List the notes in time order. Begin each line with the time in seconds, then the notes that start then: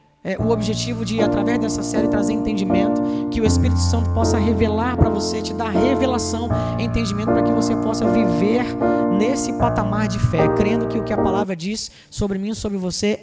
0.39 A#1
1.18 A#3 D4 F4
1.95 A#3 D4 F4
2.70 A#3 D4 F4
3.45 F2
4.21 A3 D#4 F4
4.98 A3 D#4 F4
5.74 A3 D#4 F4
6.50 A#1
7.27 A#3 D4 F4
8.03 A#3 D4 F4
8.80 A#3 D4 F4
9.60 A#1
10.38 A#3 D#4 G4
11.17 A#3 D#4 G4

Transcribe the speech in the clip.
é, o objetivo de, através dessa série, trazer entendimento, que o Espírito Santo possa revelar para você, te dar revelação, entendimento, para que você possa viver nesse patamar de fé, crendo que o que a palavra diz sobre mim, sobre você,